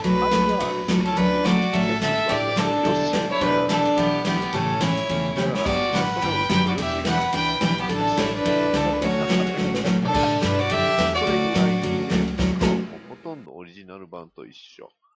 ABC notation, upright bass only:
X:1
M:4/4
L:1/16
Q:"Swing" 1/4=214
K:D
V:1 name="Upright bass" clef=bass
B,,,8 B,,,4 C,,4 | D,,8 A,,,8 | A,,,8 E,,,8 | E,,,8 B,,,8 |
A,,,8 E,,,8 | G,,,4 A,,,4 G,,,4 F,,,4 | E,,,8 C,,4 B,,,4 | A,,,4 A,,,4 B,,,4 C,,4 |
D,,8 A,,,8 | A,,4 G,,4 F,,2 z2 E,,4 | D,,2 z2 A,,4 F,,2 z2 C,,4 | D,, z2 D,,2 z8 z3 |]